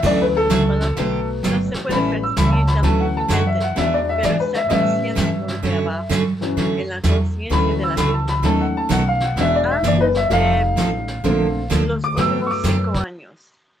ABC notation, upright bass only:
X:1
M:4/4
L:1/8
Q:"Swing" 1/4=128
K:D
V:1 name="Upright bass" clef=bass
D,,2 C,,2 B,,,2 G,,, z | A,,,2 C,,2 D,,2 F,,2 | E,,2 ^G,,2 A,,2 =G,,2 | F,,2 G,,2 F,,2 E,,2 |
D,,2 C,,2 ^D,,2 B,,,2 | E,,,2 F,,,2 =F,,,2 A,,,2 | _B,,,2 D,,2 G,,2 F,,2 |]